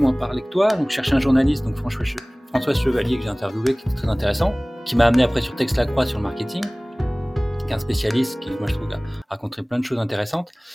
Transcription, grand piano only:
0, 0, Header, 1, 2, 480
1, 0, Start_track
1, 0, Key_signature, 5, "minor"
1, 0, Tempo, 740741
1, 933, Time_signature, 4, 2, 24, 8
1, 5973, End_track
2, 0, Start_track
2, 0, Title_t, "Grand piano"
2, 0, Program_c, 0, 0
2, 0, Control_c, 0, 64, 127
2, 0, Note_on_c, 0, 54, 51
2, 0, Note_on_c, 0, 59, 63
2, 0, Note_on_c, 0, 63, 69
2, 0, Note_on_c, 0, 66, 80
2, 0, Note_on_c, 0, 68, 83
2, 0, Note_on_c, 0, 70, 49
2, 0, Note_on_c, 0, 71, 91
2, 0, Note_on_c, 0, 75, 108
2, 428, Note_off_c, 0, 54, 0
2, 430, Note_off_c, 0, 70, 0
2, 432, Note_off_c, 0, 59, 0
2, 451, Note_off_c, 0, 66, 0
2, 451, Note_on_c, 0, 66, 74
2, 465, Note_on_c, 0, 59, 56
2, 466, Note_off_c, 0, 68, 0
2, 505, Note_off_c, 0, 66, 0
2, 517, Note_off_c, 0, 59, 0
2, 691, Note_on_c, 0, 68, 82
2, 696, Note_on_c, 0, 54, 47
2, 698, Note_on_c, 0, 58, 42
2, 701, Note_on_c, 0, 59, 58
2, 911, Note_off_c, 0, 54, 0
2, 912, Note_off_c, 0, 58, 0
2, 1146, Note_off_c, 0, 68, 0
2, 1152, Note_off_c, 0, 59, 0
2, 1654, Note_on_c, 0, 54, 54
2, 1659, Note_on_c, 0, 58, 47
2, 1663, Note_on_c, 0, 59, 60
2, 2588, Note_off_c, 0, 54, 0
2, 2590, Note_off_c, 0, 58, 0
2, 2592, Note_off_c, 0, 59, 0
2, 2614, Note_on_c, 0, 51, 52
2, 2618, Note_on_c, 0, 53, 47
2, 2620, Control_c, 0, 64, 0
2, 2622, Note_off_c, 0, 63, 0
2, 2622, Note_off_c, 0, 71, 0
2, 2622, Note_off_c, 0, 75, 0
2, 2622, Note_on_c, 0, 59, 57
2, 2746, Control_c, 0, 64, 127
2, 2848, Note_on_c, 0, 71, 106
2, 2862, Note_on_c, 0, 65, 81
2, 2940, Note_off_c, 0, 51, 0
2, 2942, Note_off_c, 0, 53, 0
2, 2944, Note_off_c, 0, 59, 0
2, 3312, Note_off_c, 0, 65, 0
2, 3329, Note_on_c, 0, 70, 100
2, 3343, Note_on_c, 0, 61, 76
2, 3345, Note_off_c, 0, 71, 0
2, 3575, Note_on_c, 0, 51, 48
2, 3577, Note_on_c, 0, 53, 41
2, 3580, Note_on_c, 0, 59, 51
2, 3790, Note_off_c, 0, 51, 0
2, 3791, Note_off_c, 0, 53, 0
2, 3792, Note_off_c, 0, 61, 0
2, 3793, Note_off_c, 0, 59, 0
2, 3809, Note_on_c, 0, 68, 90
2, 3822, Note_on_c, 0, 59, 68
2, 3825, Note_off_c, 0, 70, 0
2, 4041, Note_off_c, 0, 59, 0
2, 4049, Note_on_c, 0, 65, 88
2, 4058, Note_off_c, 0, 68, 0
2, 4063, Note_on_c, 0, 56, 69
2, 4505, Note_off_c, 0, 65, 0
2, 4512, Note_off_c, 0, 56, 0
2, 4529, Note_on_c, 0, 66, 78
2, 4532, Note_on_c, 0, 52, 51
2, 4536, Note_on_c, 0, 56, 48
2, 4540, Note_on_c, 0, 59, 60
2, 4541, Control_c, 0, 64, 0
2, 4639, Control_c, 0, 64, 127
2, 4761, Note_off_c, 0, 59, 0
2, 4769, Note_on_c, 0, 68, 98
2, 4778, Note_off_c, 0, 66, 0
2, 4781, Note_on_c, 0, 59, 70
2, 4859, Note_off_c, 0, 52, 0
2, 4861, Note_off_c, 0, 56, 0
2, 5231, Note_off_c, 0, 59, 0
2, 5250, Note_on_c, 0, 70, 95
2, 5255, Note_on_c, 0, 52, 50
2, 5257, Note_on_c, 0, 56, 44
2, 5260, Note_on_c, 0, 59, 52
2, 5263, Note_on_c, 0, 61, 66
2, 5265, Note_off_c, 0, 68, 0
2, 5470, Note_off_c, 0, 52, 0
2, 5471, Note_off_c, 0, 56, 0
2, 5473, Note_off_c, 0, 59, 0
2, 5481, Note_off_c, 0, 61, 0
2, 5489, Note_on_c, 0, 71, 82
2, 5499, Note_off_c, 0, 70, 0
2, 5502, Note_on_c, 0, 63, 69
2, 5973, Note_off_c, 0, 63, 0
2, 5973, Note_off_c, 0, 71, 0
2, 5973, End_track
0, 0, End_of_file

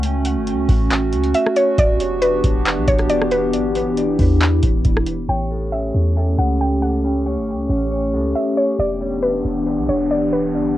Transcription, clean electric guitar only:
0, 0, Header, 1, 2, 480
1, 0, Start_track
1, 0, Tempo, 437956
1, 34, Time_signature, 4, 2, 24, 8
1, 11811, End_track
2, 0, Start_track
2, 0, Title_t, "Clean electric guitar"
2, 0, Program_c, 0, 27
2, 5792, Note_on_c, 0, 73, 82
2, 6035, Note_on_c, 0, 69, 74
2, 6275, Note_on_c, 0, 61, 69
2, 6746, Note_off_c, 0, 69, 0
2, 6759, Note_on_c, 0, 69, 76
2, 6983, Note_off_c, 0, 61, 0
2, 6996, Note_on_c, 0, 61, 68
2, 7233, Note_off_c, 0, 73, 0
2, 7458, Note_off_c, 0, 69, 0
2, 7471, Note_on_c, 0, 69, 75
2, 7702, Note_off_c, 0, 61, 0
2, 7715, Note_on_c, 0, 61, 72
2, 7955, Note_on_c, 0, 73, 92
2, 8423, Note_off_c, 0, 61, 0
2, 8436, Note_on_c, 0, 61, 78
2, 8659, Note_off_c, 0, 73, 0
2, 8672, Note_on_c, 0, 73, 95
2, 8904, Note_off_c, 0, 69, 0
2, 8917, Note_on_c, 0, 69, 76
2, 9141, Note_off_c, 0, 61, 0
2, 9154, Note_on_c, 0, 61, 69
2, 9382, Note_off_c, 0, 73, 0
2, 9395, Note_on_c, 0, 73, 102
2, 9632, Note_off_c, 0, 73, 0
2, 9634, Note_off_c, 0, 61, 0
2, 9636, Note_off_c, 0, 69, 0
2, 9636, Note_on_c, 0, 74, 88
2, 9871, Note_on_c, 0, 67, 77
2, 10116, Note_on_c, 0, 62, 76
2, 10578, Note_off_c, 0, 67, 0
2, 10591, Note_on_c, 0, 67, 77
2, 10822, Note_off_c, 0, 62, 0
2, 10835, Note_on_c, 0, 62, 70
2, 11075, Note_off_c, 0, 74, 0
2, 11296, Note_off_c, 0, 67, 0
2, 11309, Note_on_c, 0, 67, 83
2, 11538, Note_off_c, 0, 62, 0
2, 11551, Note_on_c, 0, 62, 69
2, 11811, Note_off_c, 0, 62, 0
2, 11811, Note_off_c, 0, 67, 0
2, 11811, End_track
0, 0, End_of_file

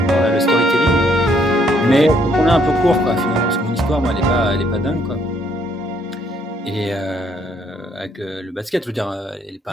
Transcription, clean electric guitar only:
0, 0, Header, 1, 3, 480
1, 0, Start_track
1, 0, Key_signature, 6, "major"
1, 0, Tempo, 798935
1, 519, Time_signature, 4, 2, 24, 8
1, 1005, Tempo, 839161
1, 1965, Tempo, 890208
1, 4741, End_track
2, 0, Start_track
2, 0, Title_t, "Clean electric guitar"
2, 0, Program_c, 0, 27
2, 279, Note_on_c, 0, 61, 69
2, 286, Note_on_c, 0, 65, 81
2, 292, Note_on_c, 0, 70, 77
2, 411, Note_off_c, 0, 70, 0
2, 414, Note_off_c, 0, 61, 0
2, 418, Note_off_c, 0, 65, 0
2, 518, Note_on_c, 0, 61, 72
2, 523, Note_on_c, 0, 65, 76
2, 530, Note_on_c, 0, 70, 80
2, 651, Note_off_c, 0, 70, 0
2, 659, Note_off_c, 0, 65, 0
2, 663, Note_off_c, 0, 61, 0
2, 898, Note_on_c, 0, 73, 67
2, 904, Note_on_c, 0, 65, 55
2, 909, Note_on_c, 0, 61, 48
2, 978, Note_off_c, 0, 73, 0
2, 981, Note_off_c, 0, 65, 0
2, 983, Note_off_c, 0, 61, 0
2, 1236, Note_on_c, 0, 61, 61
2, 1243, Note_on_c, 0, 65, 71
2, 1249, Note_on_c, 0, 70, 66
2, 1369, Note_off_c, 0, 70, 0
2, 1371, Note_off_c, 0, 61, 0
2, 1375, Note_off_c, 0, 65, 0
2, 1858, Note_on_c, 0, 70, 73
2, 1865, Note_on_c, 0, 65, 66
2, 1870, Note_on_c, 0, 61, 58
2, 1955, Note_off_c, 0, 61, 0
2, 1960, Note_off_c, 0, 70, 0
2, 1961, Note_off_c, 0, 65, 0
2, 1962, Note_on_c, 0, 61, 74
2, 1968, Note_on_c, 0, 65, 79
2, 1973, Note_on_c, 0, 70, 81
2, 2095, Note_off_c, 0, 61, 0
2, 2098, Note_off_c, 0, 65, 0
2, 2100, Note_off_c, 0, 70, 0
2, 2335, Note_on_c, 0, 70, 56
2, 2341, Note_on_c, 0, 65, 51
2, 2346, Note_on_c, 0, 61, 47
2, 2413, Note_off_c, 0, 70, 0
2, 2415, Note_off_c, 0, 65, 0
2, 2418, Note_off_c, 0, 61, 0
2, 2432, Note_on_c, 0, 61, 71
2, 2446, Note_on_c, 0, 65, 70
2, 2458, Note_on_c, 0, 70, 82
2, 4319, Note_off_c, 0, 61, 0
2, 4333, Note_off_c, 0, 65, 0
2, 4345, Note_off_c, 0, 70, 0
2, 4741, End_track
3, 0, Start_track
3, 0, Title_t, "Muted clean electric guitar strokes"
3, 181, Note_on_c, 9, 29, 45
3, 241, Note_off_c, 9, 29, 0
3, 418, Note_on_c, 9, 29, 42
3, 478, Note_off_c, 9, 29, 0
3, 759, Note_on_c, 9, 29, 39
3, 819, Note_off_c, 9, 29, 0
3, 1140, Note_on_c, 9, 29, 40
3, 1197, Note_off_c, 9, 29, 0
3, 1376, Note_on_c, 9, 29, 42
3, 1433, Note_off_c, 9, 29, 0
3, 1477, Note_on_c, 9, 29, 41
3, 1534, Note_off_c, 9, 29, 0
3, 1617, Note_on_c, 9, 29, 43
3, 1675, Note_off_c, 9, 29, 0
3, 2199, Note_on_c, 9, 29, 38
3, 2253, Note_off_c, 9, 29, 0
3, 4741, End_track
0, 0, End_of_file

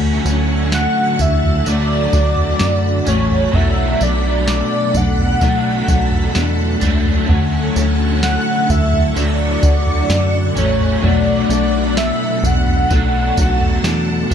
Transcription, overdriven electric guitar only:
0, 0, Header, 1, 2, 480
1, 0, Start_track
1, 0, Key_signature, 2, "minor"
1, 0, Tempo, 937500
1, 1809, Time_signature, 4, 2, 24, 8
1, 7344, End_track
2, 0, Start_track
2, 0, Title_t, "Overdriven electric guitar"
2, 0, Program_c, 0, 29
2, 0, Note_on_c, 0, 50, 85
2, 0, Note_on_c, 0, 54, 86
2, 0, Note_on_c, 0, 57, 93
2, 0, Note_on_c, 0, 61, 99
2, 840, Note_off_c, 0, 50, 0
2, 842, Note_on_c, 0, 50, 56
2, 852, Note_off_c, 0, 54, 0
2, 854, Note_on_c, 0, 54, 65
2, 862, Note_off_c, 0, 57, 0
2, 864, Note_on_c, 0, 57, 69
2, 866, Note_off_c, 0, 61, 0
2, 1562, Note_on_c, 0, 61, 60
2, 1577, Note_off_c, 0, 50, 0
2, 1577, Note_off_c, 0, 57, 0
2, 1579, Note_on_c, 0, 57, 49
2, 1591, Note_off_c, 0, 54, 0
2, 1593, Note_on_c, 0, 54, 42
2, 1798, Note_on_c, 0, 47, 80
2, 1806, Note_off_c, 0, 61, 0
2, 1810, Note_off_c, 0, 54, 0
2, 1814, Note_off_c, 0, 57, 0
2, 1817, Note_on_c, 0, 54, 76
2, 1830, Note_on_c, 0, 57, 83
2, 1842, Note_on_c, 0, 62, 83
2, 2761, Note_off_c, 0, 47, 0
2, 2767, Note_on_c, 0, 47, 57
2, 2776, Note_off_c, 0, 54, 0
2, 2778, Note_on_c, 0, 54, 65
2, 2782, Note_off_c, 0, 57, 0
2, 2788, Note_on_c, 0, 57, 72
2, 2793, Note_off_c, 0, 62, 0
2, 2795, Note_on_c, 0, 62, 68
2, 3480, Note_off_c, 0, 62, 0
2, 3482, Note_on_c, 0, 62, 59
2, 3488, Note_off_c, 0, 47, 0
2, 3497, Note_off_c, 0, 57, 0
2, 3499, Note_on_c, 0, 57, 58
2, 3510, Note_off_c, 0, 54, 0
2, 3512, Note_on_c, 0, 54, 46
2, 3714, Note_on_c, 0, 50, 83
2, 3726, Note_off_c, 0, 54, 0
2, 3726, Note_off_c, 0, 62, 0
2, 3732, Note_on_c, 0, 54, 95
2, 3734, Note_off_c, 0, 57, 0
2, 3745, Note_on_c, 0, 57, 94
2, 3761, Note_on_c, 0, 61, 90
2, 4680, Note_off_c, 0, 50, 0
2, 4682, Note_on_c, 0, 50, 59
2, 4692, Note_off_c, 0, 54, 0
2, 4694, Note_on_c, 0, 54, 72
2, 4702, Note_off_c, 0, 57, 0
2, 4704, Note_on_c, 0, 57, 65
2, 4705, Note_off_c, 0, 61, 0
2, 5402, Note_on_c, 0, 61, 60
2, 5415, Note_off_c, 0, 57, 0
2, 5417, Note_off_c, 0, 50, 0
2, 5417, Note_on_c, 0, 57, 52
2, 5427, Note_off_c, 0, 54, 0
2, 5429, Note_on_c, 0, 54, 48
2, 5633, Note_on_c, 0, 47, 85
2, 5643, Note_off_c, 0, 54, 0
2, 5646, Note_off_c, 0, 61, 0
2, 5650, Note_on_c, 0, 54, 85
2, 5654, Note_off_c, 0, 57, 0
2, 5663, Note_on_c, 0, 57, 87
2, 5677, Note_on_c, 0, 62, 92
2, 6594, Note_off_c, 0, 47, 0
2, 6600, Note_on_c, 0, 47, 63
2, 6610, Note_off_c, 0, 54, 0
2, 6612, Note_on_c, 0, 54, 67
2, 6616, Note_off_c, 0, 57, 0
2, 6619, Note_on_c, 0, 57, 64
2, 6627, Note_off_c, 0, 62, 0
2, 6629, Note_on_c, 0, 62, 72
2, 7317, Note_off_c, 0, 62, 0
2, 7319, Note_on_c, 0, 62, 60
2, 7325, Note_off_c, 0, 47, 0
2, 7333, Note_off_c, 0, 57, 0
2, 7344, Note_off_c, 0, 54, 0
2, 7344, Note_off_c, 0, 62, 0
2, 7344, End_track
0, 0, End_of_file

